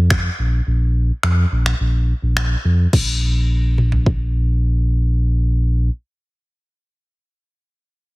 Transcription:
Already playing: F2
0.10 finger snap, kick
0.39 A#1
0.67 A#1
1.23 F2, finger snap
1.52 A#1
1.66 finger snap
1.80 A#1
2.22 A#1
2.37 finger snap
2.65 F2
2.93 A#1, kick, crash
3.78 mid tom
3.92 floor tom
4.06 kick

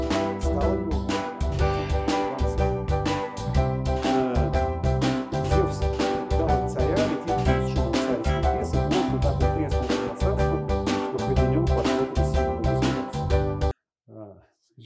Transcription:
Already playing: E3 G3 B3 E4
0.01 snare
0.11 G2 E4 G4 B4 E5, snare, clap, closed hi-hat, tambourine
0.41 E4 G4 B4 E5, kick, closed hi-hat, tambourine
0.52 F#2
0.61 G2 E4 G4 B4 E5, kick, closed hi-hat, tambourine
0.91 G2 A5, kick, closed hi-hat, tambourine
1.09 E4 G4 B4 G5, snare, clap, closed hi-hat, tambourine
1.41 E2 G4 E5, kick, closed hi-hat, tambourine
1.50 F#1, snare
1.59 G1 G2 G3 B3 D4 G4 B4 D5 G5, kick, crash, tambourine
1.90 G4 B4 D5 G5, kick, closed hi-hat, tambourine
2.08 D4 G4 B4 D5 G5, snare, clap, closed hi-hat, tambourine
2.24 muted picked electric bass stroke
2.39 A1 G4 B4 D5, kick, closed hi-hat, tambourine
2.43 G5
2.58 B1 G4 B4 D5 G5, kick, closed hi-hat
2.88 G1 G4 B4 D5 G5, kick, closed hi-hat, tambourine
3.06 D4 G4 B4 D5 B5, snare, clap, closed hi-hat, tambourine
3.37 A1 B4 G5, closed hi-hat, tambourine
3.47 B1
3.53 C2 C3 G3 C4 E4 G4 C5 E5 G5, kick, closed hi-hat, tambourine
3.85 G4 C5 E5 G5, kick, closed hi-hat, tambourine
3.95 snare
4.03 C4 E4 G4 C5 E5 G5, snare, clap, closed hi-hat, tambourine
4.20 muted picked electric bass stroke
4.34 D2 G4 C5 E5 G5, kick, closed hi-hat, tambourine
4.52 E2 G4 C5 E5 G5, kick, closed hi-hat, tambourine
4.83 C2 G4 C5 E5 G5, kick, closed hi-hat, tambourine
5.01 C4 E4 G4 C5 E5 G5, snare, clap, closed hi-hat, tambourine
5.32 D2 G4 C5 E5 G5, closed hi-hat, tambourine
5.42 F#1, snare
5.50 G1 G2 G3 B3 D4 G4 B4 D5 G5, kick, closed hi-hat, tambourine
5.80 G4 B4 D5 G5, kick, closed hi-hat, tambourine
5.92 snare
5.99 B3 D4 G4 B4 D5 G5, snare, clap, closed hi-hat, tambourine
6.15 muted picked electric bass stroke
6.29 A1 G4 B4 D5 G5, kick, closed hi-hat, tambourine
6.47 B1 G4 B4 D5 F#5, kick, closed hi-hat, tambourine
6.78 G1 G4 B4 D5 G5, kick, closed hi-hat, tambourine
6.96 B3 D4 G4 B4 D5 G5, snare, clap, closed hi-hat, tambourine
7.27 A1 G4 B4 D5 F#5, closed hi-hat, tambourine
7.37 B1, snare
7.45 C2 C3 G3 C4 E4 G4 C5 E5 G5, kick, closed hi-hat, tambourine
7.76 G4 C5 E5 A5, kick, closed hi-hat, tambourine
7.93 C4 E4 G4 C5 E5 G5, snare, clap, closed hi-hat, tambourine
8.11 muted picked electric bass stroke
8.24 D2 C3 G3 E4 G4 C5 E5 G5, kick, closed hi-hat, tambourine
8.42 G4 C5 E5 F#5, kick, closed hi-hat, tambourine
8.59 E2
8.73 C2 G4 C5 E5 G5, kick, closed hi-hat, tambourine
8.84 D2
8.91 C4 E4 G4 E5 C6, snare, clap, closed hi-hat, tambourine
9.09 C2
9.22 F1 B4 G5, kick, closed hi-hat, tambourine
9.34 F#1
9.40 G1 G2 B3 D4 G4 B4 D5 G5, kick, closed hi-hat, tambourine
9.71 G4 B4 D5 G5, kick, closed hi-hat, tambourine
9.81 snare
9.88 B3 D4 G4 B4 D5 G5, snare, clap, closed hi-hat, tambourine
10.07 muted picked electric bass stroke
10.19 B1 G4 B4 D5 G5, kick, closed hi-hat, tambourine
10.37 D2 G4 B4 D5 G5, kick, closed hi-hat, tambourine
10.68 G2 G4 B4 D5 G5, kick, closed hi-hat, tambourine
10.86 B3 D4 G4 B4 D5 G5, snare, clap, closed hi-hat, tambourine
11.18 A2 G4 B4 D5 G5, closed hi-hat, tambourine
11.27 B1
11.36 C2 C3 C4 E4 G4 C5 E5 G5, kick, closed hi-hat, tambourine
11.67 G4 C5 E5 G5, kick, closed hi-hat, tambourine
11.76 snare
11.85 C4 E4 G4 C5 E5 G5, snare, clap, closed hi-hat, tambourine
12.00 muted picked electric bass stroke
12.15 D2 G4 C5 E5 G5, kick, closed hi-hat, tambourine
12.33 E2 G4 C5 E5 G5, kick, closed hi-hat, tambourine
12.64 C2 G4 C5 E5 G5, kick, closed hi-hat, tambourine
12.82 C4 E4 G4 C5 A5, snare, clap, closed hi-hat, tambourine
13.13 D2 B4 G5, closed hi-hat, tambourine
13.23 F#1
13.30 G1 G2 G3 B3 D4 G4 B4 D5 G5, kick, closed hi-hat, tambourine
13.61 G4 B4 D5 G5, kick, closed hi-hat, tambourine

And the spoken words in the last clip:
Стало неугодно. Окей, будет вам царь. Зевс э, дал им царя, летит к ним с шумом царь с небес, и плотно так он треснулся на царство, что ходенем пошло трясин на государство. А,